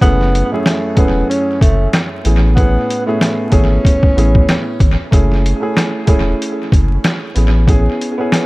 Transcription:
0.01 sub bass F#1, grand piano F#2 A3 C#4 E4 G#4, tenor saxophone B3, kick, closed hi-hat
0.21 snare
0.35 closed hi-hat
0.51 grand piano F#2 A3 C#4 E4 G#4, tenor saxophone A3
0.66 cross-stick, snare, closed hi-hat
0.95 sub bass E1, grand piano F#2 A3 C#4 E4 G#4, tenor saxophone B3, kick, closed hi-hat
1.29 tenor saxophone C#4, closed hi-hat
1.61 sub bass F#1, tenor saxophone A3, kick, closed hi-hat
1.93 cross-stick, snare, closed hi-hat
2.24 sub bass A1, grand piano A2 B3 C#4 E4 G#4, closed hi-hat
2.55 grand piano A2 B3 C#4 E4, tenor saxophone B3, kick, closed hi-hat
2.60 grand piano G#4
2.90 closed hi-hat
3.06 grand piano A2 B3 C#4 E4 G#4, tenor saxophone A3
3.21 cross-stick, snare, closed hi-hat
3.50 sub bass G#1, grand piano A3 B3 C#4 E4 G#4, tenor saxophone C#4, kick, closed hi-hat
3.85 kick, closed hi-hat
4.03 kick
4.15 sub bass A1, grand piano A2 B3 C#4 E4 G#4, closed hi-hat
4.35 kick
4.49 cross-stick, snare, closed hi-hat
4.80 sub bass G#1, kick, closed hi-hat
5.11 sub bass F#1, grand piano A3 C#4 E4 G#4, kick, closed hi-hat
5.32 snare
5.46 closed hi-hat
5.60 grand piano A3 C#4 E4 G#4
5.77 cross-stick, snare, closed hi-hat
6.07 sub bass E1, grand piano A3 C#4 E4 G#4, kick, closed hi-hat
6.42 closed hi-hat
6.72 sub bass F#1, kick, closed hi-hat
7.04 cross-stick, snare, closed hi-hat
7.35 sub bass A1, grand piano B3 C#4 E4 G#4, closed hi-hat
7.67 grand piano B3 C#4 E4 G#4, kick, closed hi-hat
8.01 closed hi-hat
8.18 grand piano B3 C#4 E4 G#4
8.32 cross-stick, snare, closed hi-hat

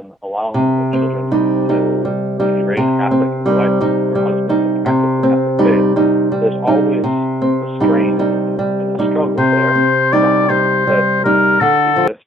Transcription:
0.54 nylon-string guitar C3
0.93 nylon-string guitar C4
1.31 nylon-string guitar G3 D#4
1.69 nylon-string guitar G3 D#4
2.05 nylon-string guitar G3
2.40 nylon-string guitar G3 D#4
2.77 nylon-string guitar C3
3.11 nylon-string guitar C4
3.46 nylon-string guitar G3 D#4
3.81 nylon-string guitar G3 D#4
4.15 nylon-string guitar G3
4.49 nylon-string guitar G3 D#4
4.86 nylon-string guitar C3
5.23 nylon-string guitar C4
5.59 nylon-string guitar G3 D#4
5.96 nylon-string guitar G3 D#4
6.32 nylon-string guitar G3
6.67 nylon-string guitar G3 D#4
7.04 nylon-string guitar C3
7.42 nylon-string guitar C4
7.80 nylon-string guitar G3 D#4
8.19 nylon-string guitar G3 D#4
8.59 nylon-string guitar G3
8.99 nylon-string guitar G3 D#4
9.38 nylon-string guitar C3, oboe C5
9.75 nylon-string guitar C4
10.12 nylon-string guitar G3 D#4, oboe D5
10.49 nylon-string guitar G3 D#4, oboe C5
10.87 nylon-string guitar G3
11.24 nylon-string guitar G3 D#4, oboe A#4
11.60 nylon-string guitar D3, oboe A4
11.96 nylon-string guitar F3

